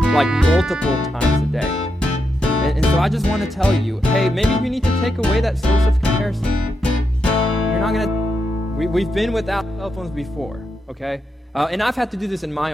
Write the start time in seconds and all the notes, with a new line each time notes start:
Already playing: E4
0.01 G#2 E3 B3 D4 G#4
0.41 E2 E3 B3 D4 G#4
0.67 muted upright bass stroke
0.81 B1 B2 F3 A3 D4 A4
1.21 D2 B2 F3 A3 D4 A4
1.61 F2 F3 C4 D#4 A4
2.02 C2 F3 C4 D#4 A4
2.42 B1 B2 F3 A3 D4 A4
2.83 D2 B2 F3 A3 D4 A4
3.23 E2 E3 B3 D4 G#4
3.63 G#2 E3 B3 D4 G#4
4.03 B2 F3 A3 D4 A4
4.43 A2 B2 F3 A3 D4 A4
4.69 muted upright bass stroke
4.83 F2 F3 C4 D#4 A4
5.23 C2 F3 C4 D#4 A4
5.63 B1 B2 F3 A3 D4 A4
6.03 A1 B2 F3 A3 D4 A4
6.43 E1 E3 B3 D4 G#4
6.69 muted upright bass stroke
6.83 B1 E3 B3 D4 G#4
7.24 A1 A2 E3 A3 C4 E4 A4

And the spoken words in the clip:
like multiple times a day. And, and so I just want to tell you hey, maybe you need to take away that source of comparison. You're not going to, we, we've been without cell phones before, okay? Uh, and I've had to do this in my